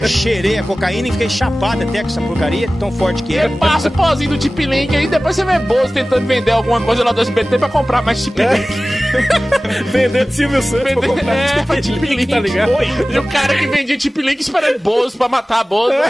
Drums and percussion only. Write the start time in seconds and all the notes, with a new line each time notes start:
0.04 low conga
0.10 low timbale
0.14 bombo low, bombo rim, high timbale, long guiro
0.46 bombo rim, high conga, high timbale, short guiro
0.62 bombo rim, high timbale, short guiro
0.78 bombo rim, high timbale, long guiro
1.09 bombo low, bombo rim, high conga, high timbale, short guiro
1.25 bombo rim, high timbale, short guiro
1.41 bombo low, bombo rim, high timbale, long guiro
1.72 bombo rim, high conga, high timbale, short guiro
1.88 bombo rim, high timbale, short guiro
2.04 bombo rim, high timbale, long guiro
2.19 high conga
2.35 bombo low, bombo rim, high conga, low conga, high timbale, low timbale, short guiro
2.51 bombo rim, low conga, high timbale, short guiro
2.67 bombo low, bombo rim, high timbale, long guiro
2.99 bombo rim, high conga, high timbale, short guiro
3.15 bombo rim, high timbale, short guiro
3.31 bombo rim, high timbale, long guiro
3.62 bombo low, bombo rim, high conga, high timbale, short guiro
3.79 bombo rim, high timbale, short guiro
3.94 bombo low, bombo rim, high timbale, long guiro
4.26 bombo rim, high conga, high timbale, short guiro
4.42 bombo rim, high timbale, short guiro
4.58 bombo rim, high timbale, long guiro
4.73 high timbale
4.89 bombo low, bombo rim, high conga, low conga, high timbale, short guiro
5.04 bombo rim, low timbale, short guiro
5.20 long guiro
5.52 high conga, short guiro
5.68 short guiro
5.83 long guiro
6.15 high conga, short guiro
6.31 short guiro
6.47 long guiro
6.78 high conga, short guiro
6.94 short guiro
7.10 long guiro
7.42 high conga, short guiro
7.58 short guiro
7.73 long guiro
8.05 high conga, short guiro
8.21 short guiro
8.37 long guiro
8.69 high conga, short guiro
8.85 short guiro
9.00 long guiro
9.32 high conga, short guiro
9.48 short guiro
9.64 long guiro
9.95 high conga, short guiro
10.11 short guiro
10.26 long guiro
10.58 high conga, short guiro
10.74 short guiro
10.90 long guiro
11.06 high conga
11.22 high conga, short guiro
11.37 short guiro
11.54 long guiro
11.84 high conga, short guiro
12.01 short guiro
12.17 long guiro
12.32 high conga
12.48 high conga, short guiro
12.64 short guiro
12.80 long guiro
13.11 high conga, short guiro
13.27 short guiro
13.43 long guiro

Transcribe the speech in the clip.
Cheirei a cocaína e fiquei chapado até com essa porcaria, de tão forte que é. ele passa o pozinho do Tip Link aí, depois você vê Bozo tentando vender alguma coisa lá do SBT pra comprar mais Tip Link. Vendendo Silvio Santos pra comprar é, pra Deep Tip Link, tá ligado? E o cara que vendia Tip Link esperando Bozo pra matar Bozo.